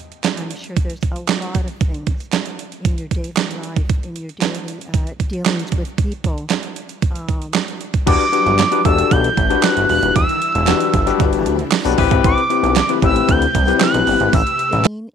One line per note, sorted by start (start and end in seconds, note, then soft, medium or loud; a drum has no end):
0.12 closed hi-hat soft
0.24 snare loud
0.24 clap medium
0.24 closed hi-hat loud
0.37 closed hi-hat medium
0.51 closed hi-hat medium
0.64 closed hi-hat medium
0.77 kick loud
0.77 closed hi-hat medium
0.90 closed hi-hat soft
1.03 kick medium
1.03 closed hi-hat medium
1.16 closed hi-hat soft
1.28 snare loud
1.28 clap medium
1.28 closed hi-hat medium
1.42 closed hi-hat medium
1.55 kick medium
1.55 closed hi-hat medium
1.68 closed hi-hat medium
1.81 kick loud
1.81 closed hi-hat medium
1.94 closed hi-hat soft
2.07 kick medium
2.07 closed hi-hat medium
2.20 closed hi-hat soft
2.33 snare loud
2.33 clap medium
2.33 closed hi-hat medium
2.46 closed hi-hat medium
2.59 closed hi-hat medium
2.72 closed hi-hat medium
2.85 kick loud
2.85 closed hi-hat medium
2.98 closed hi-hat medium
3.11 kick medium
3.11 closed hi-hat medium
3.24 closed hi-hat soft
3.37 snare loud
3.37 clap medium
3.37 closed hi-hat medium
3.51 closed hi-hat medium
3.63 closed hi-hat medium
3.76 kick medium
3.76 closed hi-hat medium
3.89 kick loud
3.89 closed hi-hat medium
4.03 closed hi-hat soft
4.16 closed hi-hat medium
4.29 closed hi-hat soft
4.41 snare loud
4.41 clap medium
4.41 closed hi-hat medium
4.55 closed hi-hat medium
4.68 closed hi-hat medium
4.81 closed hi-hat medium
4.94 kick loud
4.94 closed hi-hat medium
5.07 closed hi-hat medium
5.20 kick medium
5.20 closed hi-hat medium
5.33 closed hi-hat soft
5.46 snare loud
5.46 clap medium
5.46 closed hi-hat medium
5.59 closed hi-hat medium
5.72 kick medium
5.72 closed hi-hat medium
5.85 closed hi-hat medium
5.98 kick loud
5.98 closed hi-hat medium
6.12 closed hi-hat soft
6.24 kick medium
6.24 closed hi-hat medium
6.38 closed hi-hat soft
6.50 snare loud
6.50 clap medium
6.50 closed hi-hat medium
6.63 closed hi-hat medium
6.76 closed hi-hat medium
6.89 closed hi-hat medium
7.02 kick loud
7.02 closed hi-hat medium
7.15 closed hi-hat medium
7.29 kick medium
7.29 closed hi-hat medium
7.42 closed hi-hat soft
7.54 snare loud
7.54 clap medium
7.54 closed hi-hat medium
7.68 closed hi-hat medium
7.81 closed hi-hat medium
7.94 kick medium
7.94 closed hi-hat soft
8.06 8.16 E1 medium
8.06 11.94 E3 medium
8.06 11.94 G3 medium
8.06 8.23 D4 medium
8.06 11.94 D4 medium
8.06 11.94 E4 medium
8.06 8.23 F#4 medium
8.06 8.23 G4 medium
8.06 8.24 B4 medium
8.06 8.81 D6 loud
8.06 kick loud
8.06 closed hi-hat loud
8.06 crash loud
8.21 closed hi-hat soft
8.32 8.57 D4 medium
8.32 8.58 F#4 medium
8.32 8.58 G4 medium
8.32 8.58 B4 medium
8.32 closed hi-hat medium
8.46 8.64 G1 medium
8.46 closed hi-hat soft
8.59 snare loud
8.59 clap medium
8.59 closed hi-hat medium
8.72 8.80 D4 medium
8.72 8.80 F#4 medium
8.72 8.80 G4 medium
8.72 8.81 B4 loud
8.72 closed hi-hat medium
8.85 9.03 E1 loud
8.85 9.26 D4 medium
8.85 9.27 F#4 medium
8.85 9.27 G4 medium
8.85 9.27 A4 medium
8.85 9.13 E6 loud
8.85 kick loud
8.85 closed hi-hat medium
8.98 closed hi-hat medium
9.11 9.29 B1 medium
9.11 9.65 G6 loud
9.11 kick loud
9.11 closed hi-hat medium
9.24 closed hi-hat medium
9.37 9.55 A1 medium
9.37 kick medium
9.37 closed hi-hat medium
9.50 10.16 D4 medium
9.50 10.16 F#4 medium
9.50 10.16 G4 medium
9.50 10.17 B4 medium
9.50 closed hi-hat medium
9.63 9.89 F#6 medium
9.63 snare loud
9.63 clap loud
9.63 closed hi-hat medium
9.77 9.86 G1 loud
9.77 closed hi-hat medium
9.89 9.99 E1 medium
9.89 10.14 F#6 medium
9.89 open hi-hat medium
10.03 10.12 D#1 medium
10.03 closed hi-hat medium
10.16 10.25 E1 medium
10.16 11.16 E6 loud
10.16 kick loud
10.16 closed hi-hat medium
10.29 closed hi-hat soft
10.42 closed hi-hat medium
10.55 10.73 E1 loud
10.55 closed hi-hat soft
10.67 10.92 D4 medium
10.67 10.92 F#4 medium
10.67 10.93 G4 medium
10.67 10.93 B4 medium
10.67 snare loud
10.67 clap loud
10.67 closed hi-hat loud
10.80 closed hi-hat medium
10.94 11.12 G1 loud
10.94 kick medium
10.94 closed hi-hat medium
11.06 11.56 D4 medium
11.06 11.56 F#4 medium
11.06 11.57 G4 medium
11.06 11.57 B4 medium
11.06 closed hi-hat medium
11.20 11.48 G1 medium
11.20 kick loud
11.20 closed hi-hat medium
11.33 closed hi-hat medium
11.46 11.64 D2 loud
11.46 closed hi-hat medium
11.59 closed hi-hat soft
11.72 snare loud
11.72 clap loud
11.72 closed hi-hat loud
11.85 11.94 B1 medium
11.85 11.98 D4 loud
11.85 11.98 F#4 medium
11.85 11.97 G4 medium
11.85 11.97 B4 loud
11.85 closed hi-hat medium
11.98 12.07 A1 loud
11.98 14.87 C3 medium
11.98 14.87 A3 medium
11.98 12.40 C4 loud
11.98 12.40 E4 medium
11.98 12.40 G4 medium
11.98 14.87 G4 medium
11.98 12.40 B4 loud
11.98 14.87 B4 medium
11.98 kick loud
11.98 open hi-hat medium
12.11 12.20 G#1 medium
12.11 kick loud
12.11 closed hi-hat medium
12.24 12.33 A1 loud
12.24 12.73 D6 loud
12.24 kick loud
12.24 closed hi-hat loud
12.38 closed hi-hat soft
12.50 12.75 C4 medium
12.50 12.75 E4 medium
12.50 12.75 G4 medium
12.50 12.75 B4 medium
12.50 closed hi-hat medium
12.63 12.81 B1 loud
12.63 closed hi-hat soft
12.76 12.90 D6 medium
12.76 snare loud
12.76 clap medium
12.76 closed hi-hat loud
12.89 12.98 C4 medium
12.89 12.98 E4 medium
12.89 12.98 G4 medium
12.89 12.98 B4 medium
12.89 closed hi-hat medium
13.02 13.21 A1 loud
13.02 13.44 C4 medium
13.02 13.44 E4 medium
13.02 13.44 G4 medium
13.02 13.44 B4 medium
13.02 13.32 E6 loud
13.02 kick loud
13.02 closed hi-hat medium
13.16 closed hi-hat medium
13.29 13.47 D2 loud
13.29 13.82 G6 loud
13.29 kick loud
13.29 closed hi-hat medium
13.42 closed hi-hat medium
13.55 13.73 C2 loud
13.55 kick medium
13.55 closed hi-hat medium
13.67 14.34 C4 medium
13.67 14.34 E4 medium
13.67 14.34 G4 medium
13.67 14.34 B4 medium
13.67 closed hi-hat medium
13.80 14.31 F#6 medium
13.80 snare loud
13.80 clap loud
13.80 closed hi-hat loud
13.94 14.03 B1 loud
13.94 closed hi-hat medium
14.07 14.16 G1 loud
14.07 open hi-hat medium
14.20 14.29 G#1 loud
14.20 closed hi-hat medium
14.33 14.42 A1 loud
14.33 14.87 E6 loud
14.33 kick loud
14.33 closed hi-hat loud
14.47 closed hi-hat soft
14.59 closed hi-hat medium
14.73 14.87 A1 loud
14.73 closed hi-hat soft